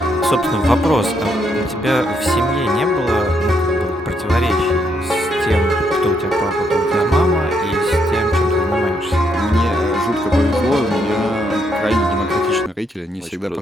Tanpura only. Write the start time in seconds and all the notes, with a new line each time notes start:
Already playing: C#2 G#2 C#3
0.45 C#2
1.06 G#2
1.69 C#3
2.32 C#3
2.95 C#2
3.54 G#2
4.16 C#3
4.78 C#3
5.38 C#2
6.00 G#2
6.61 C#3
7.25 C#3
7.85 C#2
8.34 G#2
8.93 C#3
9.54 C#3
10.14 C#2
10.75 G#2
11.36 C#3
11.95 C#3
12.57 C#2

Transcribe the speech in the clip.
Собственно, вопрос, а у тебя в семье не было, ну, как бы, противоречий с тем, кто у тебя папа, кто у тебя Да. мама, и с тем, чем ты занимаешься? Мне э, жутко повезло, у меня крайне демократичные родители, они Очень всегда круто.